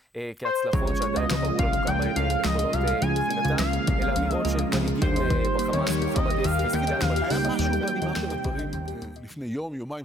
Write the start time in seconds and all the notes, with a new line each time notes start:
0.45 C5
0.73 C#2 C#3 F3 G#3 C#4 F4 G#4 C#5, kick, closed hi-hat
0.87 G#4, closed hi-hat
1.02 C#4, closed hi-hat
1.16 C#2 D#5 F5, closed hi-hat
1.30 C#2 F3, snare, closed hi-hat
1.45 G#4, closed hi-hat
1.59 C2 C#4 F5, kick, closed hi-hat
1.73 F5, closed hi-hat
1.87 C#2 F3 G5, closed hi-hat
2.02 G#4, closed hi-hat
2.16 C#2 C#4 F5, closed hi-hat
2.30 F5, closed hi-hat
2.44 C#2 F3 D#5, snare, closed hi-hat
2.59 G#4, closed hi-hat
2.73 C2 C#4 F5, closed hi-hat
2.88 F5, closed hi-hat
3.02 C#2 F3 G#3 A#3 C#4 F4 G#4 G#5, closed hi-hat
3.16 G#4, closed hi-hat
3.30 C#4 G#5, closed hi-hat
3.45 C#2 F5, closed hi-hat
3.59 C#2 F3 F5, snare, closed hi-hat
3.73 G#4, closed hi-hat
3.87 C2 C#4, kick, closed hi-hat
4.02 F5, closed hi-hat
4.16 C#2 F3, closed hi-hat
4.30 G#4, closed hi-hat
4.35 D#5
4.45 C#2 G#3 C#4 F4 G#4, closed hi-hat
4.59 F5, closed hi-hat
4.73 C#2 F3, snare, closed hi-hat
4.87 G#4, closed hi-hat
5.02 D#2 D#3 G3 A#3 D#4 G4 C5, kick, closed hi-hat
5.16 D#5, closed hi-hat
5.30 D#3, kick, closed hi-hat
5.45 G4, closed hi-hat
5.59 A#3, closed hi-hat
5.73 D#2 C#5 D#5, closed hi-hat
5.87 D#2 D#3, snare, closed hi-hat
6.02 G4, closed hi-hat
6.16 D#2 A#3 D#5, kick, closed hi-hat
6.30 D#5, closed hi-hat
6.44 D#2 D#3 F5, closed hi-hat
6.59 G4, closed hi-hat
6.73 D#2 A#3 G5, closed hi-hat
6.87 D#5, closed hi-hat
7.02 D#2 D#3 F5, snare, closed hi-hat
7.16 G4, closed hi-hat
7.30 C#2 G3 A#3 C4 D#4 G4 G5, open hi-hat
7.45 D#5, closed hi-hat
7.59 D#2 D#3, closed hi-hat
7.73 G4, closed hi-hat
7.88 A#3, closed hi-hat
8.02 D#2 D#5, closed hi-hat
8.16 D#2 D#3, snare, closed hi-hat
8.30 G4, closed hi-hat
8.44 C#2 A#3, kick, closed hi-hat
8.59 D#5, closed hi-hat
8.73 D#2 D#3, closed hi-hat
8.87 G4, closed hi-hat
9.02 D#2 A#3, closed hi-hat
9.16 D#5, closed hi-hat
9.30 D#2 D#3, snare, closed hi-hat
9.45 G4, closed hi-hat
9.59 C#2 A#3, kick, open hi-hat
9.73 D#5, closed hi-hat